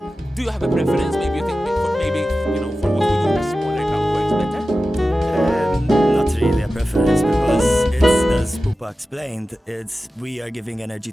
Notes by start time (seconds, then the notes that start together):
0.07 muted upright bass stroke
0.18 C2, ride
0.45 hi-hat pedal, ride
0.60 C3 F3 A#3 D#4 G#4, ride
0.70 F2 C#3 F#3 B3 E4 A4, ride
0.87 D3 F3 G3 C4 F4 G#4 A#4
0.97 D#2, hi-hat pedal, ride
1.13 D3 G4
1.24 D2, ride
1.40 G3 A#4
1.49 F3 G#4, hi-hat pedal, ride
1.65 D#2 G3 A#4, ride
1.76 F2, ride
1.92 G3 C5
2.02 F#2, hi-hat pedal, ride
2.18 ride
2.29 D2, ride
2.45 G#3 D4 D#4 G4 C5
2.56 hi-hat pedal, ride
2.72 ride
2.83 G2 F3 A#3 D#4 G#4 D5, ride
2.98 F3 G#4
3.09 G2, hi-hat pedal, ride
3.22 D#3 F3 A#3 D#4 G4 G#4 D5, ride
3.31 D2 D3
3.35 F4, ride
3.51 D#3 G4
3.61 hi-hat pedal, ride
3.76 D#3 G#4, ride
3.88 G#1, ride
4.14 hi-hat pedal, ride
4.30 F#3 A3 C4 D#4 G#4
4.41 D#2, ride
4.50 snare
4.59 snare
4.68 F#3 A3 C4 D#4 G#4, hi-hat pedal, ride
4.77 F#2
4.83 C2, ride
4.94 C#2 D#3, ride
4.98 F#4
5.11 E3 G#4
5.20 D#2, hi-hat pedal, ride
5.36 E3 A#3 D#4 G#4 C#5, ride
5.47 F#2 F#3 A#4, ride
5.72 B1, hi-hat pedal, ride
5.89 G#3 C#4 D#4 F#4 G#4, snare, ride
5.93 E3
5.99 C#2
6.26 D#2, hi-hat pedal, ride
6.41 C#3 F#3 B3 E4 A#4
6.52 B1, ride
6.60 G#1
6.69 E1, snare
6.79 A#1, hi-hat pedal, ride
6.95 D#3 G#3 C#4 F#4 B4, ride
7.04 G#1 D#3 F#4, ride
7.20 E3 G#4, muted upright bass stroke
7.32 A#1, hi-hat pedal, ride
7.47 E3 A#3 D#4 G#4 C#5, ride
7.58 B1 G#3 B4, snare, ride
7.74 kick
7.85 C#2, hi-hat pedal, ride
8.00 F#3 G#3 B3 E4 B4 D#5, kick, ride
8.10 E2
8.20 C#2
8.28 B1
8.37 D#2, hi-hat pedal, ride
8.53 snare, ride
8.63 G#2, ride